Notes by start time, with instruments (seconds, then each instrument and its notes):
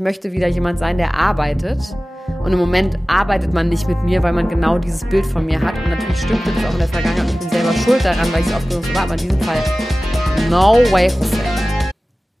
0.37 detuned saw bass F1, high conga, shaker
0.49 detuned saw bass F1, distorted electric guitar F3
0.61 distorted electric guitar F3
0.73 detuned saw bass F1, shaker
0.85 distorted electric guitar G#3, shaker
0.97 high conga
1.21 detuned saw bass F1, distorted electric guitar A#3, shaker
1.32 distorted electric guitar F4, shaker
1.46 shaker
1.56 high conga
1.68 detuned saw bass C2, shaker
1.80 distorted electric guitar G#3, shaker
1.92 detuned saw bass D#1, distorted electric guitar C4, shaker
2.17 shaker
2.28 detuned saw bass F1, high conga, shaker
2.40 detuned saw bass F1, distorted electric guitar F3, shaker
2.51 distorted electric guitar F3
2.64 detuned saw bass F1, shaker
2.75 distorted electric guitar G#3, shaker
2.88 high conga, shaker
3.11 detuned saw bass F1, distorted electric guitar A#3, shaker
3.23 distorted electric guitar F4, shaker
3.35 detuned saw bass C2, shaker
3.48 high conga
3.59 detuned saw bass G#1, shaker
3.71 distorted electric guitar G#3, shaker
3.83 distorted electric guitar C4, shaker
4.07 shaker
4.19 kick, closed hi-hat, high conga, shaker
4.31 detuned saw bass F1, distorted electric guitar F3, snare, shaker
4.42 distorted electric guitar F3, snare, closed hi-hat
4.55 detuned saw bass F1, kick, shaker
4.66 distorted electric guitar G#3, snare, closed hi-hat, shaker
4.79 high conga, shaker
4.91 closed hi-hat
5.02 detuned saw bass F1, distorted electric guitar A#3, shaker
5.14 distorted electric guitar F4, closed hi-hat, shaker
5.27 shaker
5.37 closed hi-hat, high conga
5.50 detuned saw bass C2, kick, shaker
5.62 distorted electric guitar G#3, snare, closed hi-hat, shaker
5.74 detuned saw bass D#1, distorted electric guitar C4, snare, shaker
5.86 kick, closed hi-hat
5.98 snare, shaker
6.09 detuned saw bass F1, kick, closed hi-hat, high conga, shaker
6.21 detuned saw bass F1, distorted electric guitar F3, shaker
6.33 distorted electric guitar F3, snare, closed hi-hat
6.45 detuned saw bass F1, snare, closed hi-hat, shaker
6.57 distorted electric guitar G#3, snare, closed hi-hat, shaker
6.69 snare, high conga, shaker
6.80 kick, closed hi-hat
6.93 detuned saw bass F1, distorted electric guitar A#3, shaker
7.05 distorted electric guitar F4, snare, closed hi-hat, swell, shaker
7.17 detuned saw bass C2, snare, closed hi-hat, shaker
7.28 detuned saw bass C2, closed hi-hat, high conga
7.41 shaker
7.52 distorted electric guitar G#3, snare, closed hi-hat, shaker
7.58 snare, closed hi-hat
7.64 distorted electric guitar C4, snare, closed hi-hat, shaker
7.70 snare, closed hi-hat
7.76 detuned saw bass C2, snare, closed hi-hat
7.88 snare, closed hi-hat, shaker
8.00 detuned saw bass F1, kick, closed hi-hat, shaker
8.11 detuned saw bass F1, distorted electric guitar F3, snare, shaker
8.24 distorted electric guitar F3, snare, closed hi-hat, shaker
8.35 detuned saw bass F1, kick, shaker
8.47 distorted electric guitar G#3, snare, closed hi-hat, shaker
8.60 shaker
8.70 closed hi-hat, shaker
8.83 detuned saw bass F1, distorted electric guitar A#3, shaker
8.95 distorted electric guitar F4, closed hi-hat, shaker
9.08 shaker
9.18 closed hi-hat, shaker
9.30 detuned saw bass C2, kick, shaker
9.41 distorted electric guitar G#3, snare, closed hi-hat, shaker
9.54 detuned saw bass D#1, distorted electric guitar C4, digital synth lead D#5, snare, shaker
9.65 digital synth lead D#5, kick, closed hi-hat, shaker
9.79 snare, shaker
9.89 detuned saw bass F1, kick, closed hi-hat, shaker
10.02 detuned saw bass F1, distorted electric guitar F3, shaker
10.13 distorted electric guitar F3, digital synth lead D#5, kick, closed hi-hat, shaker
10.26 detuned saw bass F1, kick, shaker
10.37 distorted electric guitar G#3, snare, closed hi-hat, shaker
10.50 snare, shaker
10.61 kick, closed hi-hat, shaker
10.74 detuned saw bass F1, distorted electric guitar A#3, shaker
10.85 distorted electric guitar F4, closed hi-hat, shaker
10.97 detuned saw bass C2, closed hi-hat, shaker
11.09 closed hi-hat, shaker
11.21 detuned saw bass G#1, snare, shaker
11.32 distorted electric guitar G#3, snare, closed hi-hat, shaker
11.45 distorted electric guitar C4, digital synth lead F5, snare, shaker
11.57 digital synth lead G#5, snare, closed hi-hat, shaker
11.69 shaker
11.80 kick, closed hi-hat, shaker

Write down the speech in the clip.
möchte wieder jemand sein, der arbeitet. Und im Moment arbeitet man nicht mit mir, weil man genau dieses Bild von mir hat. Und natürlich stimmte das auch in der Vergangenheit und ich bin selber schuld daran, weil ich es oft genug so war. Aber in diesem Fall, no way, Jose.